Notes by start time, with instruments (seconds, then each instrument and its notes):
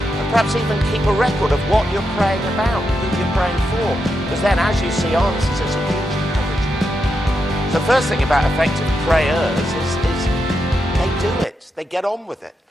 Already playing: distorted electric guitar G2 G3 B3 D4 G4, overdriven electric guitar G2 D3 G3 B3 D4, tonewheel organ D3 G3 B3 G4
0.10 fingered electric bass G1, distorted electric guitar D3, tonewheel organ F#4, open hi-hat
0.14 tonewheel organ G4
0.35 fingered electric bass G1, distorted electric guitar G3, snare, open hi-hat
0.58 fingered electric bass D2, distorted electric guitar B3, open hi-hat
0.81 fingered electric bass G1, distorted electric guitar D4, kick, open hi-hat
1.03 distorted electric guitar G4, kick, open hi-hat
1.26 fingered electric bass G1, distorted electric guitar B3, snare, open hi-hat
1.49 overdriven electric guitar G2 D3 G3 B3 D4, distorted electric guitar G3, kick, open hi-hat
1.72 fingered electric bass F1, overdriven electric guitar F2 C3 F3 A3 C4, distorted electric guitar F3, kick, open hi-hat
1.95 tonewheel organ F3 G3 A3, distorted electric guitar G3, open hi-hat
2.19 fingered electric bass F1, distorted electric guitar G3, snare, open hi-hat
2.38 distorted electric guitar C4, tonewheel organ A4 B4, open hi-hat
2.42 fingered electric bass F1, tonewheel organ C5
2.64 fingered electric bass F1, distorted electric guitar F4, tonewheel organ A4 C5, kick, open hi-hat
2.88 fingered electric bass C2, distorted electric guitar A4, tonewheel organ A4 C5, kick, open hi-hat
3.11 fingered electric bass F2, distorted electric guitar C4, tonewheel organ D4 G4, snare, open hi-hat
3.33 fingered electric bass F1, overdriven electric guitar F2 C3 F3 A3 C4, distorted electric guitar G3, tonewheel organ D4 G4, kick, open hi-hat
3.57 fingered electric bass F1, overdriven electric guitar F2 C3 F3 A3 C4, distorted electric guitar F3, tonewheel organ D4 G4, kick, open hi-hat
3.79 fingered electric bass F1, distorted electric guitar G3, tonewheel organ F#4, open hi-hat
3.83 tonewheel organ G4
4.04 fingered electric bass F1, distorted electric guitar G3, snare, open hi-hat
4.26 fingered electric bass C2, tonewheel organ F3 G3 A3, distorted electric guitar C4, open hi-hat
4.51 fingered electric bass F1, distorted electric guitar F4, kick, open hi-hat
4.70 tonewheel organ A#4
4.74 distorted electric guitar A4, tonewheel organ B4, kick, open hi-hat
4.97 fingered electric bass F1, distorted electric guitar C4, snare, open hi-hat
5.18 overdriven electric guitar F2 C3 F3 A3 C4, distorted electric guitar G3, kick, open hi-hat
5.41 fingered electric bass G1, distorted electric guitar G2, overdriven electric guitar G2 D3 G3 B3 D4, steel-string acoustic guitar G2 D3 G3 B3 D4 G4, kick, open hi-hat
5.64 distorted electric guitar D3, tonewheel organ D3 G3 B3 B4, steel-string acoustic guitar G3 B3 D4 G4, open hi-hat
5.87 fingered electric bass G1, steel-string acoustic guitar G2 D3 G3 B3 D4 G4, distorted electric guitar G3, tonewheel organ A4, snare, open hi-hat
6.10 fingered electric bass G1, steel-string acoustic guitar G3 B3 D4 G4, distorted electric guitar B3, tonewheel organ G4, open hi-hat
6.30 steel-string acoustic guitar G3, distorted electric guitar D4, tonewheel organ F#4 G4
6.35 fingered electric bass G1, steel-string acoustic guitar B3 D4 G4, kick, open hi-hat
6.56 fingered electric bass D2, distorted electric guitar G4, kick, open hi-hat
6.80 fingered electric bass G2, steel-string acoustic guitar G2 D3 G3 B3 D4 G4, distorted electric guitar B3, snare, open hi-hat
7.02 fingered electric bass G1, overdriven electric guitar G2 D3 G3 B3 D4, distorted electric guitar G3, steel-string acoustic guitar G3 B3 D4 G4, kick, open hi-hat
7.25 fingered electric bass G1, distorted electric guitar G2, overdriven electric guitar G2 D3 G3 B3 D4, steel-string acoustic guitar G2 D3 G3 B3 D4 G4, tonewheel organ D3 G3 B3, kick, open hi-hat
7.49 fingered electric bass G1, distorted electric guitar D3, steel-string acoustic guitar G3 B3 D4 G4, open hi-hat
7.72 fingered electric bass G1, steel-string acoustic guitar G2 D3 G3 B3 D4 G4, distorted electric guitar G3, snare, open hi-hat
7.96 fingered electric bass D2, steel-string acoustic guitar G3 B3 D4 G4, distorted electric guitar B3, open hi-hat
8.19 fingered electric bass G1, steel-string acoustic guitar G3 B3 D4 G4, distorted electric guitar D4, kick, open hi-hat
8.38 tonewheel organ D3 G3 A#4 B4, distorted electric guitar G4
8.42 tonewheel organ B3, kick, open hi-hat
8.63 fingered electric bass G1, steel-string acoustic guitar G2 D3 G3 B3 D4 G4, distorted electric guitar B3, snare, open hi-hat
8.86 overdriven electric guitar G2 D3 G3 B3 D4, distorted electric guitar G3, steel-string acoustic guitar G3 B3 D4 G4, kick, open hi-hat
9.09 fingered electric bass F1, overdriven electric guitar F2 C3 F3 A3, steel-string acoustic guitar F3 A3 C4 F4 G4, distorted electric guitar F3, tonewheel organ F3 G3 A3, kick, open hi-hat
9.13 overdriven electric guitar C4
9.33 distorted electric guitar G3, steel-string acoustic guitar C4 F4 G4, tonewheel organ B4, open hi-hat
9.56 fingered electric bass F1, steel-string acoustic guitar F3 A3 C4 F4 G4, distorted electric guitar G3, tonewheel organ A4, snare, open hi-hat
9.79 fingered electric bass F1, distorted electric guitar C4, steel-string acoustic guitar C4 F4 G4, tonewheel organ G4, open hi-hat
9.99 steel-string acoustic guitar A3, distorted electric guitar F4, tonewheel organ G#4
10.03 fingered electric bass F1, steel-string acoustic guitar C4 F4 G4, tonewheel organ A4, kick, open hi-hat
10.26 fingered electric bass C2, distorted electric guitar A4, kick, open hi-hat
10.49 fingered electric bass F2, steel-string acoustic guitar F3 A3 C4 F4 G4, distorted electric guitar C4, snare, open hi-hat
10.71 fingered electric bass F1, overdriven electric guitar F2 C3 F3 A3 C4, distorted electric guitar G3, steel-string acoustic guitar C4 F4 G4, kick, open hi-hat
10.93 fingered electric bass F1, overdriven electric guitar F2 C3 F3 A3 C4, tonewheel organ F3 G3 A3, steel-string acoustic guitar F3 A3 C4 F4 G4, distorted electric guitar F3, kick, open hi-hat
11.17 fingered electric bass F1, distorted electric guitar G3, steel-string acoustic guitar C4 F4 G4, open hi-hat
11.40 steel-string acoustic guitar F3 A3 C4 F4, distorted electric guitar G3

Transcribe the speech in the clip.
And perhaps even keep a record of what you're praying about and who you're praying for. Because then, as you see answers, it's a huge encouragement. So, first thing about effective prayers is, is they do it, they get on with it.